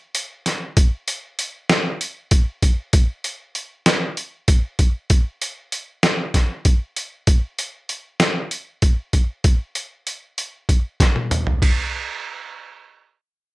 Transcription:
0.15 closed hi-hat
0.46 snare, closed hi-hat
0.77 kick, closed hi-hat
1.08 closed hi-hat
1.39 closed hi-hat
1.70 snare, closed hi-hat
2.01 closed hi-hat
2.31 kick, closed hi-hat
2.62 kick, closed hi-hat
2.93 kick, closed hi-hat
3.24 closed hi-hat
3.55 closed hi-hat
3.86 snare, closed hi-hat
4.17 closed hi-hat
4.48 kick, closed hi-hat
4.79 kick, closed hi-hat
5.10 kick, closed hi-hat
5.42 closed hi-hat
5.72 closed hi-hat
6.03 snare, closed hi-hat
6.34 kick, snare, closed hi-hat
6.65 kick, closed hi-hat
6.96 closed hi-hat
7.27 kick, closed hi-hat
7.59 closed hi-hat
7.89 closed hi-hat
8.20 snare, closed hi-hat
8.51 closed hi-hat
8.82 kick, closed hi-hat
9.13 kick, closed hi-hat
9.44 kick, closed hi-hat
9.75 closed hi-hat
10.07 closed hi-hat
10.38 closed hi-hat
10.69 kick, closed hi-hat
11.00 kick, snare, closed hi-hat
11.16 high tom
11.31 closed hi-hat, mid tom
11.47 floor tom
11.62 kick, ride

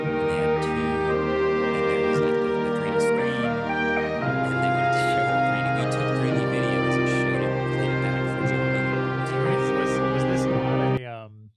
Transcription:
Already playing: D#3 D#4
0.03 D#2 D#3 A#3 G4 A#4
0.08 G3
0.57 G4
1.09 D#3 C4 D#4 G4 A#4 C5
1.62 A#4
2.14 D#2 D#3 G3 A#3 A#4
2.67 D#3
2.92 A#4
3.17 D#4 G4 A#4 D5
3.44 F5
3.68 G5
3.97 D#5
4.22 C2 C3 D#3 F3 C4 F4 G#4 F5
4.75 D#4
5.27 D#3 C4 D#4 C5 G5
5.79 G4 D#5
6.31 C2 C3 G3 F4 G4 D5
6.82 F3 D#4
7.34 D#4 G4 C5
7.88 F4
8.39 C2 C3 D#3 C4 G4 C5
8.93 G4
9.44 D#3 D#4 A#4 C5 G5
9.95 D4 G#4
10.46 G3 D#4 D5
10.50 C2 C3 G4

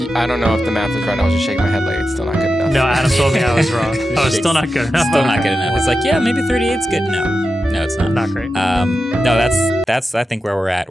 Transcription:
0.07 B1 E4 B4, frame drum
0.26 G#4
0.45 E2 E4 C#5, frame drum
0.64 D#4 B4
0.83 B1 C#4
1.02 B3, frame drum
1.21 E2 B3 C#5
1.41 C#4
1.58 F#2 E4 F#5, frame drum
1.78 F#4, frame drum
1.96 C#2 E4, frame drum
2.16 F#4
2.34 F#2 E4 E5, frame drum
2.53 E4
2.72 C#2 F#4 D#5
2.91 E4, frame drum
3.10 F#2 G#4 C#5
3.29 F#4
3.47 F#2 E4 A#4, frame drum
3.67 D#4 B4
3.85 C#2 E4 C#5
4.04 F#4
4.23 F#2 E4 D#5, frame drum
4.42 D#4
4.60 C#2 C#4, frame drum
4.80 B3, frame drum
4.98 F#2 B3 G#5
5.18 C#4
5.36 G2 D4 G5, frame drum
5.55 F#4, frame drum
5.74 D2 E4, frame drum
5.94 F#4
6.12 G2 E4 F#5, frame drum
6.31 E4
6.49 D2 F#4 G5
6.69 E4, frame drum
6.87 G2 G4
7.07 F#4 F#5
7.25 G2 E4, frame drum
7.43 D4 E5, frame drum
7.62 D2 E4 D5, frame drum
7.83 G4
8.00 G2 E4, frame drum
8.20 D4
8.38 D2 C#4
8.56 B3, frame drum
8.75 G2 B3 B4
8.95 C#4
9.13 B1 D#4 E5, frame drum
9.32 F#4, frame drum
9.51 F#2 E4, frame drum
9.70 F#4

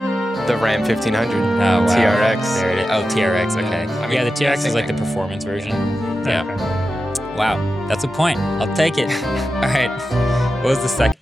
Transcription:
Already playing: G3 A#3 C4 D4 C5 A#5
0.07 A#4
0.34 D2 C4 D4 A4 D5 A5
0.65 G4
0.81 F#4
0.95 G4
1.11 A4
1.22 G2 A#3 D4 A#4 D5 G5
1.55 C5
1.84 D5
2.08 A3 D#4 C5
2.13 C3 A3 D#5 G5
2.42 A#4
2.71 A4
3.01 A2 G3 G4 C5
3.31 F4
3.61 D#4
3.87 D3 F#3 A3 D4 D5 F#5
4.80 D2
5.70 G1 G2 A#3 D4 G4 A#5
6.00 A#3 D4 A4 A#5
6.15 A#4
6.29 A#3 D4 C5 A#5
6.45 A#4
6.58 F#1 F#2 A3 C4 D4 A4 A5
6.88 C4 D4 F#4 A5
7.04 G4
7.17 C4 D4 A4 A5
7.47 G1 G2 G3 D4 A#5
7.75 G3 D4 F4 A#5
8.05 G3 D4 A#5
8.34 G1 G2 G3 A#3 D4 G4 A#5
8.63 G3 D4 A#5
8.93 G3 D4 A#5
9.22 C2 C3 G3 C4 D#4 C5 G5
9.52 G3 D#4 D5 G5
9.68 D#5
9.81 G3 D#4 F5 G5
9.98 D#5
10.10 B1 B2 G3 F4 G4 D5 G5
10.39 G3 F4 B4 G5
10.55 C5
10.69 G3 F4 D5 G5
10.97 C2 C3 G3 D#4 G4 G5

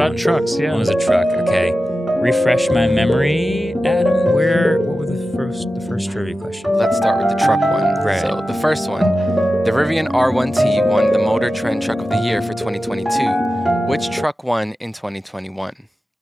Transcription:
Already playing: A#2 F3
0.00 A#4
0.25 F3 A#4
0.52 C#4
0.80 F3
0.88 C#5
1.07 A#3 D#5
1.36 F3
1.47 C#5
1.63 A#4
1.89 F3
2.07 D#5
2.16 C#4
2.27 C5
2.41 F3
2.48 C#5
2.68 D#2 C5
2.97 F#3
3.09 A#4
3.23 A#4
3.48 F#3
3.75 A#3
3.85 C5
4.00 F#3
4.05 C#5
4.26 A#2 C5
4.55 F#3
4.65 A#4
4.80 A#4
5.08 F#3
5.33 A#3
5.60 F#3
5.88 G2
6.14 G3
6.41 A4
6.64 G3 D5
6.84 E5
6.92 A#3
7.02 G5
7.16 G3
7.22 F5
7.41 D3 G5
7.62 E5
7.71 G3
7.83 F5
7.97 A4
8.24 G3
8.49 A#3
8.74 G3
9.00 F#2 D#5
9.28 A#3
9.37 C#5
9.53 A#4
9.80 A#3
10.06 C#4
10.31 A#3
10.57 C#3 D#5
10.77 C5
10.85 A#3
10.97 C#5
11.11 A#4
11.36 A#3
11.63 C#4
11.88 A#3
12.11 A#2 F5
12.38 A#3
12.61 A#4
12.87 A#3
13.06 G#5
13.15 C#4
13.26 F#5
13.40 A#3
13.65 F3 F5
13.91 A#3
14.18 A#4

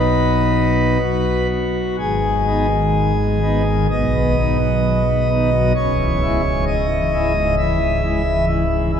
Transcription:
Already playing: B1 B2 F#3 B3 D#4 B4
1.02 F#4
1.99 G#1 G#2 G#4
2.23 G#3
2.47 B3 D#4
2.70 D#3
3.17 G#3
3.42 B3 D#4
3.66 D#3
3.91 B1 B2 D#5
4.15 B3
4.38 B3 D#4
4.61 F#3
5.07 B3
5.31 B3 D#4
5.53 F#3
5.76 C#1 C#2 C#5
5.99 E3
6.22 G#3 E4
6.45 G#2
6.67 D#5
6.90 E3
7.13 G#3 E4
7.35 G#2
7.58 E3 E5
7.81 G#2
8.03 G#3 E4
8.26 E3
8.48 E4
8.70 G#2
8.93 G#3 E4

